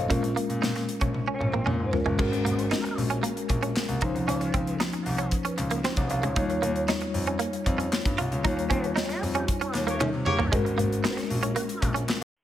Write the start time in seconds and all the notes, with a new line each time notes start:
Already playing: A4 C5 D#5 F5
0.08 A#1 G#3 A#3 C#4 F4 A#4, kick, closed hi-hat
0.23 muted clean electric guitar stroke, closed hi-hat
0.36 A#3, closed hi-hat
0.49 A#2, closed hi-hat
0.62 A#2 D#4, snare
0.76 muted clean electric guitar stroke, snare, closed hi-hat
0.89 closed hi-hat
1.01 A#1 C#4, kick, closed hi-hat
1.14 high tom
1.28 C#4
1.40 A#1, muted clean electric guitar stroke, mid tom
1.54 A#3, mid tom
1.66 A#2 C#4, mid tom
1.80 G#2
1.93 G#3 C#4 F4 A#4, muted clean electric guitar stroke, floor tom
2.05 F#1 G#3, floor tom
2.18 G#1 G#3 C#4 F#4 A#4, kick, crash
2.32 muted clean electric guitar stroke, closed hi-hat
2.45 G#1 A#3, closed hi-hat
2.59 closed hi-hat
2.71 D#4, snare, clap
2.84 muted clean electric guitar stroke, closed hi-hat
2.97 A#1, open hi-hat
3.10 C#4, closed hi-hat
3.23 A#3, closed hi-hat
3.37 closed hi-hat
3.49 A#1, muted clean electric guitar stroke, kick, clap, closed hi-hat
3.63 C#4, closed hi-hat
3.76 snare, clap
3.88 C2, closed hi-hat
4.01 C#2 F3 C#4 D#4 C5, kick, closed hi-hat
4.14 C2, closed hi-hat
4.27 C#2 C#4, closed hi-hat
4.41 muted clean electric guitar stroke, closed hi-hat
4.54 C#2 C4, kick, closed hi-hat
4.67 closed hi-hat
4.80 D#4, snare, clap
4.93 muted clean electric guitar stroke, closed hi-hat
5.06 C2, open hi-hat
5.18 C#4, closed hi-hat
5.31 kick, closed hi-hat
5.45 C#4, closed hi-hat
5.58 C#2, muted clean electric guitar stroke, clap, closed hi-hat
5.71 A#3, closed hi-hat
5.84 C4, snare, clap
5.96 C2 C#5, kick, closed hi-hat
6.10 C2 F5, muted clean electric guitar stroke, closed hi-hat
6.23 C#2 G#3 C#5, closed hi-hat
6.36 D#2 G3 D#4 F4 C#5, kick, closed hi-hat
6.50 muted clean electric guitar stroke, closed hi-hat
6.62 D#2 A#3, closed hi-hat
6.76 closed hi-hat
6.88 D#4, snare, clap
7.00 muted clean electric guitar stroke, closed hi-hat
7.14 F2, open hi-hat
7.27 C#4, closed hi-hat
7.39 A#3, closed hi-hat
7.53 closed hi-hat
7.66 F2, muted clean electric guitar stroke, kick, clap, closed hi-hat
7.78 C#4, closed hi-hat
7.93 snare, clap
8.05 G2, kick, closed hi-hat
8.18 C2 F4, closed hi-hat
8.32 C#2, closed hi-hat
8.43 D#2 G3 D#4 F4 C#5, kick, closed hi-hat
8.57 muted clean electric guitar stroke, closed hi-hat
8.70 D#2 C#4, kick, closed hi-hat
8.84 closed hi-hat
8.96 D#4, snare, clap
9.09 muted clean electric guitar stroke, snare, closed hi-hat
9.22 F2, open hi-hat
9.35 C#4, closed hi-hat
9.48 kick, closed hi-hat
9.61 C#4, closed hi-hat
9.74 D#2, muted clean electric guitar stroke, snare, clap, closed hi-hat
9.87 A#3 G4 C#5, closed hi-hat
10.00 D#3 C#4, clap, high tom
10.13 C3
10.26 A#3 G4 C#5, muted clean electric guitar stroke, mid tom
10.39 G1 A#3, floor tom
10.52 G#1 G#3 C#4 F#4 A#4, kick, closed hi-hat
10.65 muted clean electric guitar stroke, closed hi-hat
10.78 G#1 A#3, closed hi-hat
10.93 closed hi-hat
11.04 D#4, snare, clap
11.17 muted clean electric guitar stroke, snare, closed hi-hat
11.30 A#1, open hi-hat
11.43 C#4, closed hi-hat
11.56 A#3, closed hi-hat
11.69 closed hi-hat
11.82 A#1, muted clean electric guitar stroke, kick, clap, closed hi-hat
11.94 C#4, closed hi-hat
12.09 snare, clap